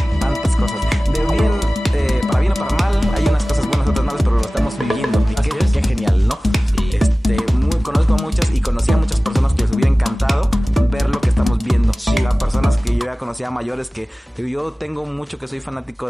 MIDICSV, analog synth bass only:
0, 0, Header, 1, 2, 480
1, 0, Start_track
1, 0, Tempo, 468750
1, 1420, Time_signature, 4, 2, 24, 8
1, 13377, End_track
2, 0, Start_track
2, 0, Title_t, "Analog synth bass"
2, 0, Program_c, 0, 38
2, 121, Note_on_c, 0, 38, 90
2, 196, Note_off_c, 0, 38, 0
2, 219, Note_on_c, 0, 33, 86
2, 326, Note_off_c, 0, 33, 0
2, 599, Note_on_c, 0, 33, 100
2, 675, Note_off_c, 0, 33, 0
2, 840, Note_on_c, 0, 33, 91
2, 915, Note_off_c, 0, 33, 0
2, 1080, Note_on_c, 0, 31, 77
2, 1155, Note_off_c, 0, 31, 0
2, 1178, Note_on_c, 0, 28, 83
2, 1285, Note_off_c, 0, 28, 0
2, 1319, Note_on_c, 0, 33, 95
2, 1395, Note_off_c, 0, 33, 0
2, 1659, Note_on_c, 0, 33, 94
2, 1766, Note_off_c, 0, 33, 0
2, 2039, Note_on_c, 0, 38, 91
2, 2115, Note_off_c, 0, 38, 0
2, 2138, Note_on_c, 0, 33, 86
2, 2245, Note_off_c, 0, 33, 0
2, 2520, Note_on_c, 0, 33, 96
2, 2595, Note_off_c, 0, 33, 0
2, 2760, Note_on_c, 0, 33, 93
2, 2835, Note_off_c, 0, 33, 0
2, 2999, Note_on_c, 0, 31, 80
2, 3075, Note_off_c, 0, 31, 0
2, 3098, Note_on_c, 0, 28, 84
2, 3205, Note_off_c, 0, 28, 0
2, 3239, Note_on_c, 0, 33, 103
2, 3315, Note_off_c, 0, 33, 0
2, 3577, Note_on_c, 0, 33, 97
2, 3685, Note_off_c, 0, 33, 0
2, 3959, Note_on_c, 0, 38, 93
2, 4035, Note_off_c, 0, 38, 0
2, 4059, Note_on_c, 0, 33, 87
2, 4166, Note_off_c, 0, 33, 0
2, 4440, Note_on_c, 0, 33, 97
2, 4515, Note_off_c, 0, 33, 0
2, 4681, Note_on_c, 0, 33, 89
2, 4756, Note_off_c, 0, 33, 0
2, 5500, Note_on_c, 0, 33, 100
2, 5606, Note_off_c, 0, 33, 0
2, 5880, Note_on_c, 0, 38, 91
2, 5955, Note_off_c, 0, 38, 0
2, 5980, Note_on_c, 0, 33, 90
2, 6087, Note_off_c, 0, 33, 0
2, 6362, Note_on_c, 0, 33, 100
2, 6436, Note_off_c, 0, 33, 0
2, 6601, Note_on_c, 0, 33, 92
2, 6676, Note_off_c, 0, 33, 0
2, 6841, Note_on_c, 0, 31, 81
2, 6916, Note_off_c, 0, 31, 0
2, 6939, Note_on_c, 0, 28, 91
2, 7046, Note_off_c, 0, 28, 0
2, 7081, Note_on_c, 0, 33, 98
2, 7156, Note_off_c, 0, 33, 0
2, 7420, Note_on_c, 0, 33, 98
2, 7526, Note_off_c, 0, 33, 0
2, 7802, Note_on_c, 0, 38, 91
2, 7876, Note_off_c, 0, 38, 0
2, 7900, Note_on_c, 0, 33, 84
2, 8006, Note_off_c, 0, 33, 0
2, 8281, Note_on_c, 0, 33, 95
2, 8356, Note_off_c, 0, 33, 0
2, 8522, Note_on_c, 0, 33, 94
2, 8596, Note_off_c, 0, 33, 0
2, 8762, Note_on_c, 0, 31, 81
2, 8836, Note_off_c, 0, 31, 0
2, 8861, Note_on_c, 0, 28, 84
2, 8967, Note_off_c, 0, 28, 0
2, 9003, Note_on_c, 0, 33, 100
2, 9077, Note_off_c, 0, 33, 0
2, 9342, Note_on_c, 0, 33, 93
2, 9447, Note_off_c, 0, 33, 0
2, 9722, Note_on_c, 0, 38, 91
2, 9796, Note_off_c, 0, 38, 0
2, 9821, Note_on_c, 0, 33, 86
2, 9927, Note_off_c, 0, 33, 0
2, 10201, Note_on_c, 0, 33, 99
2, 10276, Note_off_c, 0, 33, 0
2, 10441, Note_on_c, 0, 33, 86
2, 10516, Note_off_c, 0, 33, 0
2, 10682, Note_on_c, 0, 31, 79
2, 10756, Note_off_c, 0, 31, 0
2, 10780, Note_on_c, 0, 28, 83
2, 10886, Note_off_c, 0, 28, 0
2, 10921, Note_on_c, 0, 33, 97
2, 10996, Note_off_c, 0, 33, 0
2, 11260, Note_on_c, 0, 33, 94
2, 11366, Note_off_c, 0, 33, 0
2, 11641, Note_on_c, 0, 38, 89
2, 11716, Note_off_c, 0, 38, 0
2, 11740, Note_on_c, 0, 33, 85
2, 11846, Note_off_c, 0, 33, 0
2, 12121, Note_on_c, 0, 33, 95
2, 12196, Note_off_c, 0, 33, 0
2, 12362, Note_on_c, 0, 33, 86
2, 12436, Note_off_c, 0, 33, 0
2, 12601, Note_on_c, 0, 31, 81
2, 12676, Note_off_c, 0, 31, 0
2, 12700, Note_on_c, 0, 28, 91
2, 12806, Note_off_c, 0, 28, 0
2, 12842, Note_on_c, 0, 33, 101
2, 12916, Note_off_c, 0, 33, 0
2, 13179, Note_on_c, 0, 33, 99
2, 13286, Note_off_c, 0, 33, 0
2, 13377, End_track
0, 0, End_of_file